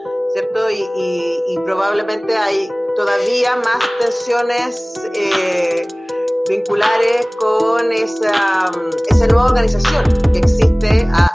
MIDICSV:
0, 0, Header, 1, 4, 480
1, 0, Start_track
1, 0, Key_signature, 1, "minor"
1, 0, Tempo, 377358
1, 64, Time_signature, 4, 2, 24, 8
1, 14346, End_track
2, 0, Start_track
2, 0, Title_t, "Harp"
2, 0, Program_c, 0, 46
2, 0, Note_on_c, 0, 64, 65
2, 0, Note_on_c, 0, 67, 76
2, 0, Note_on_c, 0, 69, 86
2, 62, Note_on_c, 0, 71, 88
2, 538, Note_off_c, 0, 69, 0
2, 543, Note_on_c, 0, 69, 84
2, 907, Note_off_c, 0, 67, 0
2, 912, Note_on_c, 0, 67, 65
2, 1017, Note_off_c, 0, 71, 0
2, 1023, Note_on_c, 0, 71, 83
2, 1259, Note_off_c, 0, 69, 0
2, 1264, Note_on_c, 0, 69, 73
2, 1501, Note_off_c, 0, 71, 0
2, 1506, Note_on_c, 0, 71, 82
2, 1980, Note_off_c, 0, 64, 0
2, 1985, Note_on_c, 0, 64, 102
2, 2465, Note_on_c, 0, 66, 82
2, 2541, Note_off_c, 0, 67, 0
2, 2833, Note_on_c, 0, 67, 79
2, 2909, Note_off_c, 0, 66, 0
2, 3180, Note_off_c, 0, 69, 0
2, 3185, Note_on_c, 0, 69, 76
2, 3420, Note_off_c, 0, 71, 0
2, 3425, Note_on_c, 0, 71, 83
2, 3659, Note_off_c, 0, 71, 0
2, 3665, Note_on_c, 0, 71, 79
2, 3899, Note_off_c, 0, 71, 0
2, 3904, Note_on_c, 0, 71, 92
2, 4381, Note_off_c, 0, 69, 0
2, 4386, Note_on_c, 0, 69, 82
2, 4747, Note_off_c, 0, 67, 0
2, 4752, Note_on_c, 0, 67, 77
2, 4858, Note_off_c, 0, 71, 0
2, 4863, Note_on_c, 0, 71, 81
2, 5099, Note_off_c, 0, 69, 0
2, 5104, Note_on_c, 0, 69, 86
2, 5307, Note_off_c, 0, 64, 0
2, 5340, Note_off_c, 0, 71, 0
2, 5345, Note_on_c, 0, 71, 78
2, 5826, Note_on_c, 0, 64, 91
2, 6306, Note_on_c, 0, 66, 90
2, 6382, Note_off_c, 0, 67, 0
2, 6667, Note_off_c, 0, 64, 0
2, 6672, Note_on_c, 0, 64, 67
2, 6787, Note_on_c, 0, 67, 90
2, 6863, Note_off_c, 0, 66, 0
2, 7017, Note_off_c, 0, 69, 0
2, 7022, Note_on_c, 0, 69, 86
2, 7259, Note_off_c, 0, 67, 0
2, 7264, Note_on_c, 0, 67, 78
2, 7738, Note_off_c, 0, 71, 0
2, 7744, Note_on_c, 0, 71, 94
2, 8220, Note_off_c, 0, 69, 0
2, 8225, Note_on_c, 0, 69, 82
2, 8586, Note_off_c, 0, 67, 0
2, 8591, Note_on_c, 0, 67, 65
2, 8698, Note_off_c, 0, 71, 0
2, 8703, Note_on_c, 0, 71, 85
2, 8937, Note_off_c, 0, 69, 0
2, 8943, Note_on_c, 0, 69, 71
2, 9177, Note_off_c, 0, 71, 0
2, 9183, Note_on_c, 0, 71, 86
2, 9659, Note_off_c, 0, 64, 0
2, 9664, Note_on_c, 0, 64, 105
2, 10142, Note_on_c, 0, 66, 80
2, 10218, Note_off_c, 0, 67, 0
2, 10511, Note_on_c, 0, 67, 75
2, 10588, Note_off_c, 0, 66, 0
2, 10861, Note_off_c, 0, 69, 0
2, 10866, Note_on_c, 0, 69, 77
2, 11100, Note_off_c, 0, 71, 0
2, 11105, Note_on_c, 0, 71, 82
2, 11340, Note_off_c, 0, 71, 0
2, 11345, Note_on_c, 0, 71, 81
2, 11578, Note_off_c, 0, 71, 0
2, 11583, Note_on_c, 0, 71, 95
2, 12060, Note_off_c, 0, 69, 0
2, 12065, Note_on_c, 0, 69, 84
2, 12426, Note_off_c, 0, 67, 0
2, 12431, Note_on_c, 0, 67, 76
2, 12537, Note_off_c, 0, 71, 0
2, 12542, Note_on_c, 0, 71, 81
2, 12779, Note_off_c, 0, 69, 0
2, 12784, Note_on_c, 0, 69, 84
2, 12986, Note_off_c, 0, 64, 0
2, 13020, Note_off_c, 0, 71, 0
2, 13025, Note_on_c, 0, 71, 79
2, 13505, Note_on_c, 0, 64, 89
2, 13983, Note_on_c, 0, 66, 90
2, 14060, Note_off_c, 0, 67, 0
2, 14346, Note_off_c, 0, 64, 0
2, 14346, Note_off_c, 0, 66, 0
2, 14346, Note_off_c, 0, 69, 0
2, 14346, Note_off_c, 0, 71, 0
2, 14346, End_track
3, 0, Start_track
3, 0, Title_t, "808-style bass"
3, 0, Program_c, 1, 38
3, 11584, Note_on_c, 1, 28, 115
3, 11815, Note_off_c, 1, 28, 0
3, 11824, Note_on_c, 1, 28, 103
3, 12054, Note_off_c, 1, 28, 0
3, 12065, Note_on_c, 1, 28, 106
3, 12756, Note_off_c, 1, 28, 0
3, 12784, Note_on_c, 1, 28, 105
3, 13015, Note_off_c, 1, 28, 0
3, 13024, Note_on_c, 1, 28, 110
3, 13255, Note_off_c, 1, 28, 0
3, 13264, Note_on_c, 1, 28, 105
3, 13494, Note_off_c, 1, 28, 0
3, 13504, Note_on_c, 1, 28, 110
3, 13857, Note_off_c, 1, 28, 0
3, 13871, Note_on_c, 1, 28, 102
3, 14210, Note_off_c, 1, 28, 0
3, 14224, Note_on_c, 1, 28, 100
3, 14346, Note_off_c, 1, 28, 0
3, 14346, End_track
4, 0, Start_track
4, 0, Title_t, "Drums"
4, 3904, Note_on_c, 9, 49, 95
4, 3905, Note_on_c, 9, 42, 81
4, 4032, Note_off_c, 9, 42, 0
4, 4032, Note_off_c, 9, 49, 0
4, 4147, Note_on_c, 9, 42, 84
4, 4274, Note_off_c, 9, 42, 0
4, 4380, Note_on_c, 9, 42, 87
4, 4507, Note_off_c, 9, 42, 0
4, 4628, Note_on_c, 9, 42, 87
4, 4756, Note_off_c, 9, 42, 0
4, 4864, Note_on_c, 9, 39, 122
4, 4867, Note_on_c, 9, 42, 78
4, 4991, Note_off_c, 9, 39, 0
4, 4994, Note_off_c, 9, 42, 0
4, 5105, Note_on_c, 9, 42, 77
4, 5169, Note_off_c, 9, 42, 0
4, 5169, Note_on_c, 9, 42, 67
4, 5232, Note_off_c, 9, 42, 0
4, 5232, Note_on_c, 9, 42, 53
4, 5289, Note_off_c, 9, 42, 0
4, 5289, Note_on_c, 9, 42, 44
4, 5345, Note_off_c, 9, 42, 0
4, 5345, Note_on_c, 9, 42, 82
4, 5472, Note_off_c, 9, 42, 0
4, 5472, Note_on_c, 9, 42, 48
4, 5582, Note_off_c, 9, 42, 0
4, 5582, Note_on_c, 9, 42, 80
4, 5709, Note_off_c, 9, 42, 0
4, 5825, Note_on_c, 9, 42, 80
4, 5952, Note_off_c, 9, 42, 0
4, 6067, Note_on_c, 9, 42, 81
4, 6194, Note_off_c, 9, 42, 0
4, 6299, Note_on_c, 9, 42, 91
4, 6427, Note_off_c, 9, 42, 0
4, 6548, Note_on_c, 9, 42, 86
4, 6675, Note_off_c, 9, 42, 0
4, 6783, Note_on_c, 9, 39, 122
4, 6784, Note_on_c, 9, 42, 49
4, 6864, Note_off_c, 9, 42, 0
4, 6864, Note_on_c, 9, 42, 66
4, 6911, Note_off_c, 9, 39, 0
4, 6944, Note_off_c, 9, 42, 0
4, 6944, Note_on_c, 9, 42, 76
4, 7024, Note_off_c, 9, 42, 0
4, 7024, Note_on_c, 9, 42, 63
4, 7104, Note_off_c, 9, 42, 0
4, 7104, Note_on_c, 9, 42, 65
4, 7184, Note_off_c, 9, 42, 0
4, 7184, Note_on_c, 9, 42, 62
4, 7264, Note_off_c, 9, 42, 0
4, 7264, Note_on_c, 9, 42, 81
4, 7344, Note_off_c, 9, 42, 0
4, 7344, Note_on_c, 9, 42, 65
4, 7424, Note_off_c, 9, 42, 0
4, 7424, Note_on_c, 9, 42, 48
4, 7500, Note_off_c, 9, 42, 0
4, 7500, Note_on_c, 9, 42, 81
4, 7627, Note_off_c, 9, 42, 0
4, 7745, Note_on_c, 9, 42, 81
4, 7872, Note_off_c, 9, 42, 0
4, 7987, Note_on_c, 9, 42, 85
4, 8114, Note_off_c, 9, 42, 0
4, 8220, Note_on_c, 9, 42, 92
4, 8347, Note_off_c, 9, 42, 0
4, 8468, Note_on_c, 9, 42, 84
4, 8595, Note_off_c, 9, 42, 0
4, 8704, Note_on_c, 9, 39, 122
4, 8707, Note_on_c, 9, 42, 77
4, 8831, Note_off_c, 9, 39, 0
4, 8834, Note_off_c, 9, 42, 0
4, 8945, Note_on_c, 9, 42, 75
4, 9008, Note_off_c, 9, 42, 0
4, 9008, Note_on_c, 9, 42, 65
4, 9072, Note_off_c, 9, 42, 0
4, 9072, Note_on_c, 9, 42, 57
4, 9129, Note_off_c, 9, 42, 0
4, 9129, Note_on_c, 9, 42, 45
4, 9185, Note_off_c, 9, 42, 0
4, 9185, Note_on_c, 9, 42, 83
4, 9312, Note_off_c, 9, 42, 0
4, 9312, Note_on_c, 9, 42, 48
4, 9421, Note_off_c, 9, 42, 0
4, 9421, Note_on_c, 9, 42, 80
4, 9548, Note_off_c, 9, 42, 0
4, 9665, Note_on_c, 9, 42, 83
4, 9792, Note_off_c, 9, 42, 0
4, 9907, Note_on_c, 9, 42, 83
4, 10034, Note_off_c, 9, 42, 0
4, 10140, Note_on_c, 9, 42, 91
4, 10267, Note_off_c, 9, 42, 0
4, 10384, Note_on_c, 9, 42, 53
4, 10464, Note_off_c, 9, 42, 0
4, 10464, Note_on_c, 9, 42, 73
4, 10545, Note_off_c, 9, 42, 0
4, 10545, Note_on_c, 9, 42, 93
4, 10624, Note_off_c, 9, 42, 0
4, 10624, Note_on_c, 9, 39, 122
4, 10624, Note_on_c, 9, 42, 47
4, 10704, Note_off_c, 9, 42, 0
4, 10704, Note_on_c, 9, 42, 65
4, 10751, Note_off_c, 9, 39, 0
4, 10784, Note_off_c, 9, 42, 0
4, 10784, Note_on_c, 9, 42, 77
4, 10864, Note_off_c, 9, 42, 0
4, 10864, Note_on_c, 9, 42, 47
4, 10944, Note_off_c, 9, 42, 0
4, 10944, Note_on_c, 9, 42, 62
4, 11024, Note_off_c, 9, 42, 0
4, 11024, Note_on_c, 9, 42, 78
4, 11106, Note_off_c, 9, 42, 0
4, 11106, Note_on_c, 9, 42, 83
4, 11233, Note_off_c, 9, 42, 0
4, 11345, Note_on_c, 9, 42, 80
4, 11425, Note_off_c, 9, 42, 0
4, 11425, Note_on_c, 9, 42, 72
4, 11505, Note_off_c, 9, 42, 0
4, 11505, Note_on_c, 9, 42, 69
4, 11584, Note_on_c, 9, 36, 123
4, 11585, Note_off_c, 9, 42, 0
4, 11585, Note_on_c, 9, 42, 64
4, 11664, Note_off_c, 9, 42, 0
4, 11664, Note_on_c, 9, 42, 55
4, 11711, Note_off_c, 9, 36, 0
4, 11745, Note_off_c, 9, 42, 0
4, 11745, Note_on_c, 9, 42, 49
4, 11824, Note_on_c, 9, 36, 92
4, 11827, Note_off_c, 9, 42, 0
4, 11827, Note_on_c, 9, 42, 81
4, 11951, Note_off_c, 9, 36, 0
4, 11954, Note_off_c, 9, 42, 0
4, 12060, Note_on_c, 9, 42, 87
4, 12187, Note_off_c, 9, 42, 0
4, 12308, Note_on_c, 9, 42, 86
4, 12435, Note_off_c, 9, 42, 0
4, 12544, Note_on_c, 9, 39, 125
4, 12547, Note_on_c, 9, 42, 76
4, 12672, Note_off_c, 9, 39, 0
4, 12674, Note_off_c, 9, 42, 0
4, 12785, Note_on_c, 9, 36, 95
4, 12785, Note_on_c, 9, 42, 77
4, 12848, Note_off_c, 9, 42, 0
4, 12848, Note_on_c, 9, 42, 66
4, 12912, Note_off_c, 9, 36, 0
4, 12912, Note_off_c, 9, 42, 0
4, 12912, Note_on_c, 9, 42, 54
4, 12968, Note_off_c, 9, 42, 0
4, 12968, Note_on_c, 9, 42, 43
4, 13024, Note_off_c, 9, 42, 0
4, 13024, Note_on_c, 9, 36, 92
4, 13024, Note_on_c, 9, 42, 83
4, 13151, Note_off_c, 9, 36, 0
4, 13152, Note_off_c, 9, 42, 0
4, 13152, Note_on_c, 9, 42, 50
4, 13261, Note_off_c, 9, 42, 0
4, 13261, Note_on_c, 9, 42, 82
4, 13264, Note_on_c, 9, 36, 99
4, 13389, Note_off_c, 9, 42, 0
4, 13391, Note_off_c, 9, 36, 0
4, 13504, Note_on_c, 9, 36, 121
4, 13505, Note_on_c, 9, 42, 82
4, 13632, Note_off_c, 9, 36, 0
4, 13632, Note_off_c, 9, 42, 0
4, 13747, Note_on_c, 9, 42, 84
4, 13870, Note_on_c, 9, 36, 93
4, 13875, Note_off_c, 9, 42, 0
4, 13980, Note_on_c, 9, 42, 89
4, 13998, Note_off_c, 9, 36, 0
4, 14107, Note_off_c, 9, 42, 0
4, 14224, Note_on_c, 9, 36, 101
4, 14228, Note_on_c, 9, 42, 87
4, 14346, Note_off_c, 9, 36, 0
4, 14346, Note_off_c, 9, 42, 0
4, 14346, End_track
0, 0, End_of_file